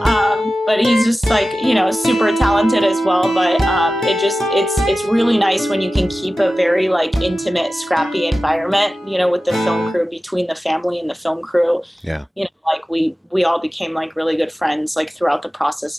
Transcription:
0.05 A2 A4, kick
0.85 C5
1.23 A3 A4, kick
1.64 E4
2.04 E4
2.41 A2 C4, kick
2.80 C4
3.23 E4
3.59 A3 G4, kick
4.02 A4
4.40 G4
4.77 E2 G#4, kick
5.18 E4
5.59 D4
5.95 G#3, kick
6.37 E4
7.14 E2 E4, kick
7.22 G4
7.56 E4
7.97 D4
8.32 G#3, kick
8.72 G#4
9.50 A2 E3 A3 C4
9.54 A4

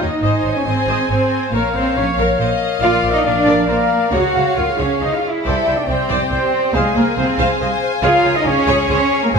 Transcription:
Already playing: D#4 D#5
0.01 D#2 C#5
0.08 D#4 D#5
0.22 G#1 G#4 C5 D#5 G#5
0.44 G#1 C5 C#5
0.56 C#4 C#5
0.65 G#1 C4 C5 D#5
0.87 G#1 C5 D#5
1.09 G#1 C4 C5 C#5
1.52 A#1 A#3 A#4 C#5 F5
1.75 A#1 C4 A#4 C5
1.96 A#1 C#4 A#4 C#5
2.17 A#1 A#4 C#5
2.39 A#1 A#4 C5 D#5
2.81 A#1 F4 A#4 D5 F5
3.03 A#1 A#4 C5
3.11 D#4 D#5
3.25 A#1 D4 A#4 D5
3.46 A#1 A#4 D5
3.67 A#1 A#3 A#4 C5 D5
4.11 C#2 F#4 G#4 C#5 F5 F#5
4.33 C#2 G#4 C5
4.56 C#2 F4 G#4 A#4 C#5 F5
4.68 G#4
4.78 C#2 C#4 G#4 C#5
5.01 C#2 D#4 G#4 C5 D#5
5.11 G#4 F5
5.16 F4 F5
5.29 E4 E5
5.44 C2 G4 A4 C5 D5 G5
5.67 C2 C5 D5 G5
5.77 D4 D5
5.87 C2 C4 G4 C5 D5 G5
6.09 C2 C5 D5 G5
6.31 C2 C4 G4 C5 D5 G5
6.54 D5 G5
6.74 C2 G#3 G#4 C5 F5 G#5
6.78 F5
6.95 C2 A#3 A#4 C5 D#5 F5
7.16 C2 C4 G#4 C5 F5
7.37 C2 C5 F5
7.60 C2 C5 D#5 F5
7.83 C5 F5
8.02 C#2 F4 G#4 A#4 C#5 F5 G#5
8.24 C#2 G#4 C5 C#5 G#5
8.35 D#4 D#5
8.45 C#2 C#4 G#4 C#5 G#5
8.67 C#2 G#4 C#5 G#5
8.89 C#2 C#4 G#4 C5 C#5 G#5
9.11 C#5 G#5
9.23 A#3 A#4
9.32 G#1 G#2 G#3 G#4 C5 G#5

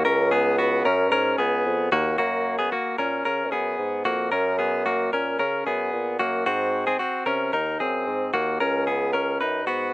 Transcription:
0.05 C#2 C#4 A#4
0.31 B3 G#4
0.58 B3 F#4
0.85 F#2 C#4 A#4
1.12 G#2 C#4 A#4
1.38 C#2 B3 G#4
1.65 F2
1.92 D#2 A#3 F#4
2.18 F#2 A#3 F#4
2.59 B3 G#4
2.72 A#3 F#4
2.98 A#2 C#4 A#4
3.25 C#3 C#4 A#4
3.52 F#2 B3 G#4
3.79 G#2
4.05 F2 A#3 F#4
4.32 F#2 C#4 A#4
4.59 B3 G#4
4.86 A#3 F#4
5.12 A#2 C#4 A#4
5.39 C#3 C#4 A#4
5.66 F#2 B3 G#4
5.93 A#2
6.19 F#2 A#3 F#4
6.46 G#2 C4 F#4
6.87 C4 G#4
6.99 C4 F#4
7.26 C3 C#4 A#4
7.53 D#2 D#4 A#4
7.80 F#2 C4 G#4
8.07 G#2
8.34 D#2 A#3 F#4
8.60 C#2 C#4 A#4
8.87 B3 G#4
9.13 C#4 A#4
9.40 F#2 D#4 B4
9.67 G#2 B3 F#4

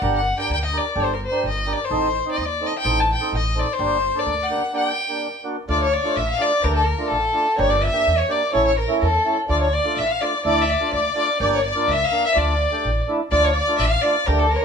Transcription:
Already playing: F#5
0.02 G1 D4 G4 A#4
0.16 F#5
0.38 D4 G4 A#4 G5
0.49 D2 G5
0.65 D#5
0.73 D4 G4 A#4
0.77 D5
0.96 G1 D4 G4 A4
1.00 C5
1.13 A#4
1.26 C5
1.31 D4 G4 A#4
1.44 G1
1.48 D#5
1.67 D4 G4 A#4
1.73 D5
1.85 C5
1.91 A1 C4 D#4 A4
2.26 C4 D#4 C5
2.31 D5
2.36 D#2 D#5
2.45 D5
2.61 C4 D#4 A4
2.67 D#5
2.79 G5
2.84 A1 C4 D#4 A4
3.00 A5
3.13 G5
3.20 C4 D#4 A4
3.32 A1
3.37 D#5
3.56 C4 D#4 A4 D5
3.73 C5
3.79 G1 A#3 D4 G4
4.16 A#3 D4 A4 D5
4.26 D2
4.43 F#5
4.50 A#3 D4 G4
4.73 A#3 D4 G4 G5
5.09 A#3 D4 G4
5.44 A#3 D4 F#4
5.68 D2 A3 D4 F4 D5
5.80 C#5
5.93 D5
6.04 A3 D4 F4
6.16 A1 E5
6.29 F5
6.40 A3 D4 F4 D5
6.62 D2 A3 D4 G4 A#4
6.76 A4
6.86 A#4
6.98 A3 D4 F4
7.07 A1 A4
7.34 A3 D4 F4
7.58 G1 A#3 D4 G4 C#5
7.70 D5
7.82 E5
7.93 A#3 D4 G4
8.07 E2
8.18 C#5
8.28 A#3 D4 G4 D5
8.52 A1 A3 C#4 E4 C#5
8.66 C#5
8.77 A#4
8.88 A3 C#4 E4
9.01 E2 A4
9.25 A3 C#4 E4
9.48 D2 A3 D4 F4 D5
9.60 C#5
9.73 D5
9.85 A3 D4 F4
9.97 A1 E5
10.09 F5
10.21 A3 D4 F4 D5
10.44 D2 A3 D4 E4 D5
10.61 D5 E5
10.66 D5 E5
10.70 D5
10.80 A3 D4 F4
10.93 D2 D5
11.15 A3 D4 F4 D5
11.40 G1 A#3 D4 G4 D5
11.55 C#5
11.64 D5
11.76 A#3 D4 F4
11.88 C#2 E5
12.04 F5
12.12 A#3 D4 A#4
12.25 E5
12.35 D2 A3 D4 F4 D5
12.72 A3 D4 G4
12.85 A1
13.08 A3 D4 E4
13.31 D2 A3 D4 F4 D5
13.43 C#5
13.54 D5
13.68 A3 D4 F4
13.78 A1 E5
13.90 F5
14.01 A3 D4 F4 D5
14.26 D2 A3 D4 G4 A#4
14.39 A4
14.50 A#4
14.56 C#5
14.61 A#4

